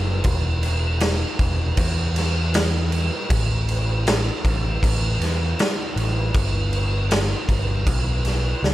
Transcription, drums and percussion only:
0.24 kick, crash
0.63 crash
1.00 snare, crash
1.39 kick, crash
1.77 kick, crash
2.16 snare, crash
2.54 snare, crash
2.92 crash
3.30 kick, crash
3.68 crash
4.07 snare, crash
4.45 kick, crash
4.83 kick, crash
5.21 snare, crash
5.59 snare, crash
5.97 crash
6.34 kick, crash
6.73 crash
7.11 snare, crash
7.49 kick, crash
7.87 kick, crash
8.25 snare, crash
8.64 snare

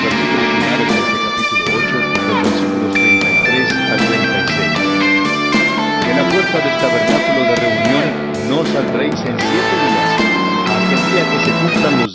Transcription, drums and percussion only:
0.11 kick, open hi-hat
0.60 open hi-hat
0.89 snare, open hi-hat
1.38 open hi-hat
1.66 kick, open hi-hat
2.15 kick, open hi-hat
2.44 snare, open hi-hat
2.93 open hi-hat
3.21 kick, open hi-hat
3.70 kick, open hi-hat
3.99 snare, open hi-hat
4.48 kick, open hi-hat
4.76 kick, open hi-hat
5.25 open hi-hat
5.53 snare, open hi-hat
6.02 kick, open hi-hat
6.30 kick, open hi-hat
6.79 open hi-hat
7.08 snare, open hi-hat
7.57 kick, open hi-hat
7.85 kick, open hi-hat
8.34 open hi-hat
8.64 snare
8.88 high tom
9.12 mid tom
9.26 floor tom
9.41 kick, crash
9.89 open hi-hat
10.05 snare
10.18 snare, open hi-hat
10.67 kick, open hi-hat
10.84 snare
10.97 open hi-hat
11.45 kick, open hi-hat
11.74 snare, open hi-hat

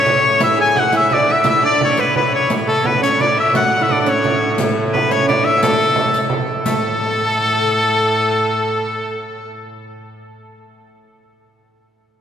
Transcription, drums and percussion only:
0.06 riq, frame drum
0.40 riq, frame drum
0.59 frame drum
0.77 frame drum
0.93 riq
1.10 riq, frame drum
1.44 riq, frame drum
1.81 frame drum
1.97 riq
2.16 frame drum
2.33 frame drum
2.50 riq, frame drum
2.67 frame drum
2.85 frame drum
3.04 riq
3.20 riq, frame drum
3.55 riq, frame drum
3.72 frame drum
3.89 frame drum
4.06 riq
4.24 riq, frame drum
4.58 riq, frame drum
4.78 frame drum
4.95 frame drum
5.11 riq
5.29 riq, frame drum
5.63 riq, frame drum
5.79 riq, frame drum
5.96 riq, frame drum
6.14 riq, frame drum
6.30 frame drum
6.65 riq, frame drum

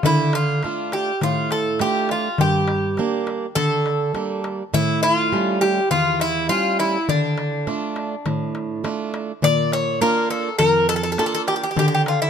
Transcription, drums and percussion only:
0.03 darbuka dum
0.33 darbuka tek
0.63 darbuka tek
0.92 darbuka tek
1.07 darbuka tek
1.21 darbuka tek, darbuka dum
1.51 darbuka tek
1.65 darbuka tek
1.79 darbuka tek
2.09 darbuka tek
2.38 darbuka dum
2.68 darbuka tek
2.97 darbuka tek
3.27 darbuka tek
3.56 darbuka tek, darbuka dum
3.86 darbuka tek
4.00 darbuka tek
4.15 darbuka tek
4.44 darbuka tek
4.74 darbuka dum
5.03 darbuka tek
5.33 darbuka tek
5.62 darbuka tek
5.76 darbuka tek
5.91 darbuka tek, darbuka dum
6.20 darbuka tek
6.35 darbuka tek
6.50 darbuka tek
6.79 darbuka tek
7.09 darbuka dum
7.24 darbuka tek
7.38 darbuka tek
7.53 darbuka tek
7.67 darbuka tek
7.82 darbuka tek
7.96 darbuka tek
8.26 darbuka tek, darbuka dum
8.55 darbuka tek
8.84 darbuka tek
9.14 darbuka tek
9.43 darbuka dum
9.72 darbuka tek
10.01 darbuka tek
10.30 darbuka tek
10.59 darbuka tek, darbuka dum
10.89 darbuka tek
11.03 darbuka tek
11.18 darbuka tek
11.47 darbuka tek
11.77 darbuka dum
12.06 darbuka tek

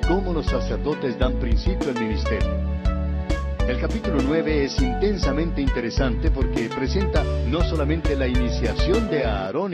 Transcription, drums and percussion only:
0.03 kick
0.48 kick
1.22 kick
1.52 kick
1.66 kick
1.81 cross-stick, snare
2.41 kick
2.85 kick
3.30 kick, snare
3.60 kick
3.89 snare
4.19 cross-stick, snare
4.78 kick
5.23 kick
5.67 kick
5.97 kick
6.27 kick
6.42 kick
6.56 snare
7.16 kick, crash
7.60 kick
7.75 closed hi-hat
8.05 kick, snare
8.35 kick, closed hi-hat
8.64 snare
8.79 kick
8.94 snare, closed hi-hat

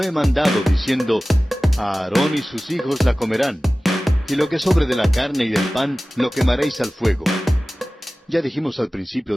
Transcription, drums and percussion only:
0.03 closed hi-hat
0.24 kick, closed hi-hat
0.45 snare, closed hi-hat
0.66 kick, closed hi-hat
0.88 closed hi-hat
1.00 cross-stick, closed hi-hat
1.21 closed hi-hat
1.26 closed hi-hat
1.30 kick, closed hi-hat
1.51 cross-stick, closed hi-hat
1.64 kick, closed hi-hat
1.73 closed hi-hat
1.94 closed hi-hat
2.15 snare, closed hi-hat
2.37 closed hi-hat
2.58 closed hi-hat
2.70 closed hi-hat
2.79 cross-stick
2.91 closed hi-hat
2.96 closed hi-hat
3.00 kick, closed hi-hat
3.22 closed hi-hat
3.34 closed hi-hat
3.43 closed hi-hat
3.64 kick, closed hi-hat
3.86 snare, closed hi-hat
4.07 kick, closed hi-hat
4.28 closed hi-hat
4.41 cross-stick, closed hi-hat
4.62 closed hi-hat
4.66 closed hi-hat
4.71 kick, closed hi-hat
4.92 cross-stick, closed hi-hat
5.04 kick, closed hi-hat
5.13 closed hi-hat
5.35 closed hi-hat
5.56 snare, closed hi-hat
5.77 closed hi-hat
5.99 closed hi-hat
6.11 closed hi-hat
6.20 cross-stick
6.32 closed hi-hat
6.36 closed hi-hat
6.41 kick, closed hi-hat
6.62 cross-stick, closed hi-hat
6.75 closed hi-hat
6.84 closed hi-hat
7.05 kick, closed hi-hat
7.26 snare, closed hi-hat
7.47 kick, closed hi-hat
7.69 closed hi-hat
7.81 cross-stick, closed hi-hat
8.02 closed hi-hat
8.07 closed hi-hat

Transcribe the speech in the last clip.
he mandado, diciendo, Aarón y sus hijos la comerán, y lo que sobre de la carne y del pan lo quemaréis al fuego. Ya dijimos al principio